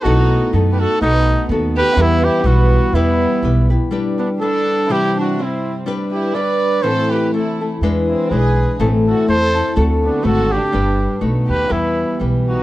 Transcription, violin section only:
X:1
M:2/4
L:1/16
Q:"Swing" 1/4=123
K:Em
V:1 name="Violin section"
^D4 z3/2 G/2 F2 | B,4 z2 G2 | B,2 E2 B,4 | B,6 z2 |
[K:G] z2 B,2 D4 | E2 D2 C3 z | z2 E2 B4 | A2 G2 E3 z |
z2 C2 ^G4 | z2 F2 A4 | z2 B,2 F2 D2- | D4 z2 G2 |
[K:Em] B,4 z2 ^D2 |]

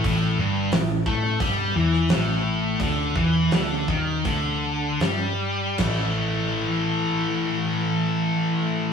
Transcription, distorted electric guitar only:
X:1
M:4/4
L:1/8
Q:1/4=80
K:Clyd
V:1 name="Distorted electric guitar" clef=bass
A,, G,, A,, A, G, E, A,,2 | D, E, D, ^D, =D,2 G,2 | [A,,E,A,]8 |]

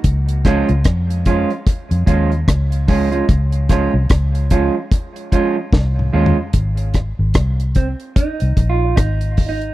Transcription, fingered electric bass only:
X:1
M:4/4
L:1/16
Q:"Swing 16ths" 1/4=74
K:Ab
V:1 name="Fingered electric bass" clef=bass
D,,3 D,, F,,3 z2 F,, E,,2 D,,4 | D,,3 C,, D,,3 z4 z C,,2 E,, z | A,,,3 A,,, C,,3 z2 C,, B,,,2 A,,,4 |]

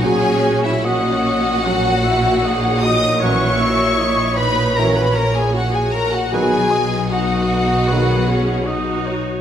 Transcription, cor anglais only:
X:1
M:4/4
L:1/8
Q:1/4=77
K:F#mix
V:1 name="Cor anglais"
c2 d2 c e d c | f e d c4 z | B d d2 B c d c |]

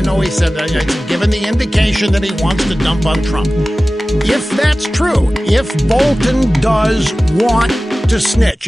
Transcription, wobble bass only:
X:1
M:4/4
L:1/8
Q:"Swing 16ths" 1/4=141
K:G#m
V:1 name="Wobble bass" clef=bass
G,,, z2 G,,, z4 | G,,, z2 G,,, D,,, G,,,3- | G,,, z2 G,,, z4 | G,,, z2 G,,, D,,, G,,,3- |
G,,, z2 G,,, z3 B,,, |]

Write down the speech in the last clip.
know he said that it's given the indication that he wants to dump on Trump. If that's true, if Bolton does want to snitch,